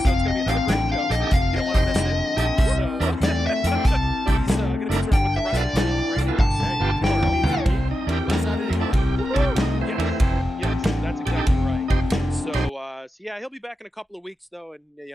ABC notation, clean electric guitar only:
X:1
M:4/4
L:1/8
Q:"Swing" 1/4=94
K:Cmix
V:1 name="Clean electric guitar" clef=bass
[F,,C,] [F,,C,] [F,,D,] [F,,D,] [F,,C,] [F,,C,] [F,,D,] [F,,D,] | [C,G,] [C,G,] [C,A,] [C,A,] [C,G,] [C,G,] [C,A,] [C,A,] | [G,,D,] [G,,D,] [G,,E,] [G,,E,] [G,,D,] [G,,D,] [G,,E,] [G,,E,] | [C,G,] [C,G,] [C,A,] [C,A,] [C,G,] [C,G,] [C,A,] [C,A,] |
[F,,C,] [F,,C,] [F,,D,] [F,,D,] [F,,C,] [F,,C,] [F,,D,] [F,,D,] |]